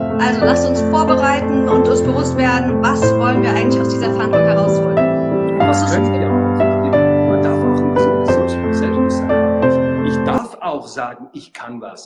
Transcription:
Already playing: C3 A3 C4 E5 F5
0.10 A3
0.42 F2 D5
0.75 A3
1.08 C4 C5
1.41 A3
1.70 F2 A4
2.04 C3
2.36 C4
2.68 A3
3.02 A2 C5
3.35 G3
3.66 C4
4.02 G3
4.33 E3 D5
4.66 G3
4.97 C4 E5
5.31 G3
5.60 G2 F5
5.95 G3
6.29 B3
6.60 G3 E5
6.93 D3 D5
7.28 G3
7.62 B3
7.96 G3 B4
8.28 F2 C5
8.64 A3
8.97 C4
9.29 A3 D5
9.62 C3 C5
9.98 A3
10.33 C4

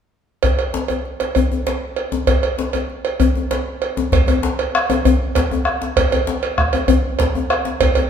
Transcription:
0.43 cowbell, djembe slap, djembe bass
0.59 cowbell
0.74 djembe slap
0.88 cowbell, djembe slap, djembe tone
1.05 djembe slap
1.20 cowbell, djembe slap
1.35 cowbell, djembe bass
1.52 djembe tone
1.67 cowbell, djembe slap
1.96 cowbell, djembe slap
2.12 djembe slap, djembe tone
2.27 cowbell, djembe slap, djembe bass
2.43 cowbell
2.58 djembe slap
2.73 cowbell, djembe slap, djembe tone
2.90 djembe slap
3.05 cowbell
3.20 cowbell, djembe bass
3.36 djembe tone
3.51 cowbell, djembe slap
3.82 cowbell, djembe slap
3.97 djembe slap, djembe tone
4.12 bombo rim, bombo low, cowbell, djembe slap, djembe bass
4.28 cowbell, djembe tone
4.43 djembe slap
4.59 cowbell
4.75 bombo rim
4.90 cowbell, djembe slap, djembe tone
5.05 bombo rim, cowbell, djembe bass
5.35 bombo low, cowbell, djembe slap
5.51 bombo rim, djembe tone
5.65 bombo rim, djembe slap
5.82 djembe slap
5.96 bombo rim, bombo low, cowbell, djembe slap, djembe bass
6.12 cowbell, djembe tone
6.27 djembe slap
6.43 cowbell
6.58 bombo rim, bombo low
6.73 cowbell, djembe tone
6.88 bombo rim, cowbell, djembe bass
7.19 bombo low, cowbell, djembe slap
7.35 bombo rim, djembe tone
7.50 bombo rim, cowbell, djembe slap
7.65 djembe slap
7.81 bombo rim, bombo low, cowbell, djembe slap, djembe bass
7.95 cowbell, djembe tone

